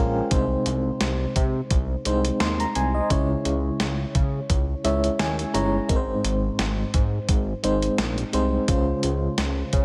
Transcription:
0.00 0.21 A#1 medium
0.00 0.31 G#3 medium
0.00 0.33 C#4 medium
0.00 0.33 F4 medium
0.00 0.22 A#4 medium
0.00 0.32 C5 medium
0.00 0.33 F5 medium
0.00 0.33 G5 medium
0.00 0.33 G#5 medium
0.31 0.56 C2 loud
0.31 1.32 C3 medium
0.31 1.27 G#3 medium
0.31 1.27 C4 medium
0.31 1.28 D#4 medium
0.31 1.28 C5 medium
0.31 kick medium
0.31 closed hi-hat medium
0.66 0.91 C2 loud
0.66 closed hi-hat medium
1.01 1.26 C2 medium
1.01 snare loud
1.01 closed hi-hat medium
1.36 1.61 C3 loud
1.36 kick medium
1.36 closed hi-hat medium
1.71 1.96 C2 loud
1.71 kick medium
1.71 closed hi-hat medium
2.05 2.31 C2 medium
2.05 2.54 G#3 medium
2.05 2.55 C4 medium
2.05 2.55 D#4 medium
2.05 2.55 C5 medium
2.05 closed hi-hat medium
2.25 closed hi-hat medium
2.40 2.66 D#2 medium
2.40 2.59 C6 medium
2.40 snare loud
2.40 closed hi-hat medium
2.60 2.75 A#5 medium
2.60 closed hi-hat soft
2.75 3.01 C2 medium
2.75 2.94 G#5 medium
2.75 closed hi-hat medium
2.94 3.28 D#5 medium
3.10 3.35 C#2 medium
3.10 4.11 C#3 medium
3.10 4.07 G#3 medium
3.10 4.07 C#4 medium
3.10 4.07 E4 medium
3.10 4.07 C#5 medium
3.10 kick medium
3.10 closed hi-hat medium
3.45 3.70 C#2 medium
3.45 closed hi-hat medium
3.80 4.05 C#2 medium
3.80 snare loud
3.80 closed hi-hat medium
4.15 4.40 C#3 medium
4.15 kick medium
4.15 closed hi-hat medium
4.50 4.75 C#2 medium
4.50 kick medium
4.50 closed hi-hat medium
4.84 5.10 C#2 medium
4.84 5.33 G#3 medium
4.84 5.34 C#4 medium
4.84 5.34 E4 medium
4.84 5.34 C#5 medium
4.84 5.17 E5 medium
4.84 closed hi-hat medium
5.04 closed hi-hat medium
5.19 5.45 D#2 medium
5.19 5.52 G#5 medium
5.19 snare loud
5.19 closed hi-hat medium
5.39 closed hi-hat soft
5.54 5.80 G1 medium
5.54 5.79 G#3 medium
5.54 5.79 C#4 medium
5.54 5.79 E4 medium
5.54 5.80 C#5 medium
5.54 5.87 A#5 medium
5.54 closed hi-hat medium
5.89 6.14 G#1 medium
5.89 6.90 G#2 medium
5.89 6.85 G#3 medium
5.89 6.85 C4 medium
5.89 6.85 D#4 medium
5.89 5.96 A#4 medium
5.89 kick medium
5.89 closed hi-hat medium
5.96 6.89 C5 medium
6.24 6.49 G#1 loud
6.24 closed hi-hat medium
6.59 6.84 G#1 loud
6.59 snare loud
6.59 closed hi-hat medium
6.94 7.19 G#2 medium
6.94 kick medium
6.94 closed hi-hat medium
7.29 7.54 G#1 loud
7.29 kick medium
7.29 closed hi-hat medium
7.63 7.89 G#1 medium
7.63 8.12 G#3 medium
7.63 8.13 C4 medium
7.63 8.13 D#4 medium
7.63 8.13 C5 medium
7.63 closed hi-hat medium
7.82 closed hi-hat medium
7.98 8.24 A#1 medium
7.98 snare loud
7.98 closed hi-hat medium
8.18 closed hi-hat soft
8.33 8.59 C2 medium
8.33 8.58 G#3 medium
8.33 8.58 C4 medium
8.33 8.58 D#4 medium
8.33 8.59 C5 medium
8.33 closed hi-hat medium
8.68 8.93 C#2 loud
8.68 9.69 C#3 medium
8.68 9.65 G#3 medium
8.68 9.65 C#4 medium
8.68 9.65 F4 medium
8.68 9.65 C5 medium
8.68 kick medium
8.68 closed hi-hat medium
9.03 9.29 C#2 medium
9.03 closed hi-hat medium
9.38 9.63 C#2 medium
9.38 snare loud
9.38 closed hi-hat medium
9.73 9.85 C#3 medium
9.73 kick medium
9.73 closed hi-hat medium

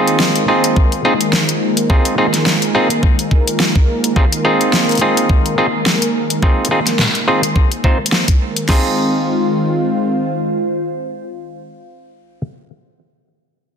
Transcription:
0.00 8.65 D#3 medium
0.00 8.65 G#3 medium
0.00 8.65 A#3 medium
0.00 0.45 C4 medium
0.00 0.45 D#4 medium
0.00 0.45 F4 medium
0.00 8.68 F4 medium
0.00 0.45 G#4 medium
0.00 8.68 A#4 medium
0.00 8.69 C5 loud
0.00 8.72 G#5 medium
0.07 closed hi-hat medium
0.20 snare loud
0.36 closed hi-hat soft
0.48 1.02 C4 medium
0.48 1.02 D#4 medium
0.48 1.02 F4 medium
0.48 1.02 G#4 medium
0.64 closed hi-hat medium
0.76 kick loud
0.92 closed hi-hat soft
1.05 1.13 C4 medium
1.05 1.13 D#4 medium
1.05 1.13 F4 medium
1.05 1.13 G#4 loud
1.21 closed hi-hat medium
1.33 snare loud
1.49 closed hi-hat soft
1.77 closed hi-hat medium
1.90 2.15 C4 medium
1.90 2.15 D#4 medium
1.90 2.15 F4 medium
1.90 2.15 G#4 medium
1.90 kick loud
2.05 closed hi-hat soft
2.18 2.27 C4 medium
2.18 2.27 D#4 medium
2.18 2.27 F4 medium
2.18 2.27 G#4 medium
2.34 snare soft
2.34 closed hi-hat medium
2.46 snare loud
2.62 closed hi-hat soft
2.75 2.88 C4 medium
2.75 2.88 D#4 medium
2.75 2.88 F4 medium
2.75 2.88 G#4 loud
2.90 closed hi-hat medium
3.03 kick medium
3.19 closed hi-hat soft
3.31 kick medium
3.47 closed hi-hat medium
3.60 snare loud
3.75 kick medium
4.04 closed hi-hat medium
4.16 4.25 C4 medium
4.16 4.25 D#4 medium
4.16 4.25 F4 medium
4.16 4.25 G#4 medium
4.16 kick loud
4.32 closed hi-hat soft
4.45 4.98 C4 medium
4.45 4.98 D#4 medium
4.45 4.98 F4 medium
4.45 4.98 G#4 loud
4.61 closed hi-hat medium
4.73 snare loud
4.89 closed hi-hat soft
4.91 closed hi-hat soft
4.95 closed hi-hat soft
4.97 closed hi-hat soft
4.99 5.55 C4 medium
4.99 5.55 D#4 medium
4.99 5.55 F4 medium
4.99 5.55 G#4 medium
4.99 closed hi-hat soft
5.17 closed hi-hat medium
5.29 kick medium
5.46 closed hi-hat soft
5.58 5.66 C4 medium
5.58 5.66 D#4 medium
5.58 5.66 F4 medium
5.58 5.66 G#4 medium
5.86 snare loud
6.02 closed hi-hat soft
6.30 closed hi-hat medium
6.43 6.68 C4 medium
6.43 6.68 D#4 medium
6.43 6.68 F4 medium
6.43 6.68 G#4 medium
6.43 kick loud
6.65 closed hi-hat soft
6.71 6.79 C4 medium
6.71 6.79 D#4 medium
6.71 6.79 F4 medium
6.71 6.79 G#4 medium
6.87 snare soft
6.87 closed hi-hat medium
6.99 snare loud
7.15 closed hi-hat soft
7.28 7.41 C4 medium
7.28 7.41 D#4 medium
7.28 7.41 F4 medium
7.28 7.41 G#4 medium
7.43 closed hi-hat medium
7.56 kick medium
7.72 closed hi-hat soft
7.84 7.98 C4 medium
7.84 7.98 D#4 medium
7.84 7.98 F4 medium
7.84 7.98 C5 medium
7.84 kick medium
8.06 closed hi-hat medium
8.12 snare loud
8.28 kick medium
8.28 closed hi-hat soft
8.56 closed hi-hat medium
8.68 11.71 D#3 medium
8.68 11.71 G#3 medium
8.68 11.71 C4 medium
8.68 12.41 C4 medium
8.68 12.41 D#4 medium
8.68 11.71 F4 medium
8.68 12.41 F4 medium
8.68 12.41 G#4 medium
8.68 kick medium
8.68 snare medium
8.68 crash medium
8.78 11.71 C5 medium
8.86 11.71 F5 medium

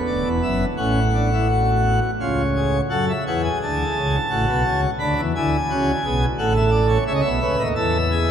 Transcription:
0.00 0.66 B3 medium
0.06 0.22 D1 medium
0.06 0.22 D2 medium
0.06 0.29 D5 medium
0.24 0.39 E1 medium
0.24 0.39 E2 medium
0.42 0.65 F#1 medium
0.42 0.64 F#2 medium
0.42 0.65 E5 medium
0.77 2.00 A1 medium
0.77 2.00 A2 medium
0.77 0.99 C#4 medium
0.77 1.99 F#5 medium
1.14 1.29 D4 medium
1.33 1.47 E4 medium
1.50 2.10 F#4 medium
2.20 2.81 C#2 medium
2.20 2.81 C#3 medium
2.20 2.42 F4 medium
2.20 2.81 C#5 medium
2.56 2.78 G#4 medium
2.90 3.12 F#2 medium
2.90 3.12 F#3 medium
2.90 3.12 A4 medium
2.90 3.05 F#5 medium
3.09 3.24 E5 medium
3.26 3.48 E2 medium
3.26 3.48 E3 medium
3.26 4.16 G#4 medium
3.26 3.41 F#5 medium
3.44 3.59 G#5 medium
3.62 3.84 D2 medium
3.62 3.83 D3 medium
3.62 4.81 A5 medium
3.96 4.18 C#2 medium
3.96 4.18 C#3 medium
4.30 4.45 A1 medium
4.30 4.45 A2 medium
4.30 4.90 F#4 medium
4.48 4.63 B1 medium
4.48 4.63 B2 medium
4.65 4.87 C#2 medium
4.65 4.86 C#3 medium
4.99 5.14 D2 medium
4.99 5.14 D3 medium
4.99 5.21 D4 medium
4.99 5.21 B5 medium
5.18 5.32 E2 medium
5.18 5.33 E3 medium
5.36 5.56 D2 loud
5.36 5.57 D3 medium
5.36 5.56 E4 medium
5.36 6.24 G#5 medium
5.70 5.91 C#2 medium
5.70 5.91 C#3 medium
5.70 5.91 F#4 medium
6.04 6.25 B1 medium
6.04 6.26 B2 medium
6.04 6.26 G#4 medium
6.38 6.98 A1 medium
6.38 6.97 A2 medium
6.38 6.98 A4 medium
6.38 6.53 F#5 medium
6.55 6.70 E5 medium
6.72 6.87 D5 medium
6.89 7.04 C#5 medium
7.07 7.22 C#2 medium
7.07 7.22 C#3 medium
7.07 7.29 C#5 loud
7.07 7.13 E5 medium
7.14 7.21 D#5 medium
7.21 7.39 B1 medium
7.21 7.39 B2 medium
7.21 7.68 E5 medium
7.40 7.56 C#2 medium
7.40 7.56 C#3 medium
7.40 7.62 B4 loud
7.59 7.74 D#2 medium
7.59 7.73 D#3 medium
7.75 8.30 E2 medium
7.75 8.30 E3 medium
7.75 7.97 A4 loud
7.75 8.30 E5 medium
8.11 8.30 G#4 loud

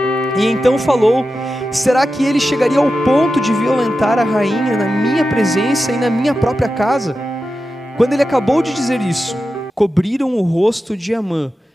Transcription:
0.00 1.89 C3 medium
0.00 0.23 C4 medium
0.00 1.60 G4 loud
0.29 0.50 G4 medium
0.55 0.96 C4 medium
1.08 1.28 G4 medium
1.34 1.55 C4 medium
1.61 1.81 G4 medium
1.86 4.48 C3 medium
1.86 4.53 D3 medium
1.86 4.48 F3 medium
1.86 4.48 D4 medium
1.86 2.28 D4 medium
1.86 4.52 F4 loud
2.39 2.60 A4 medium
2.66 2.87 D4 medium
2.93 3.13 A4 medium
3.19 3.60 D4 medium
3.72 3.92 A4 medium
3.98 4.19 C4 medium
4.24 4.45 A4 medium
4.50 7.12 C3 medium
4.50 7.11 C3 medium
4.50 7.12 A#3 medium
4.50 4.92 C4 medium
4.50 7.12 D#4 medium
4.50 6.89 D#4 loud
5.04 5.24 G4 medium
5.30 5.51 C4 medium
5.56 5.77 G4 medium
5.83 6.24 C4 medium
6.36 6.56 G4 medium
6.62 6.83 C4 medium
6.89 7.09 G4 medium
7.15 9.70 C3 medium
7.15 7.36 C4 medium
7.15 9.70 C4 medium
7.41 7.83 F4 medium
7.95 8.15 D4 medium
8.21 8.42 F4 medium
8.48 8.69 A#3 medium
8.74 9.15 F4 medium
9.28 9.48 A#3 medium
9.54 9.70 G4 medium

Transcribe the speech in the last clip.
E então falou: Será que ele chegaria ao ponto de violentar a rainha na minha presença e na minha própria casa? Quando ele acabou de dizer isso, cobriram o rosto de Amã.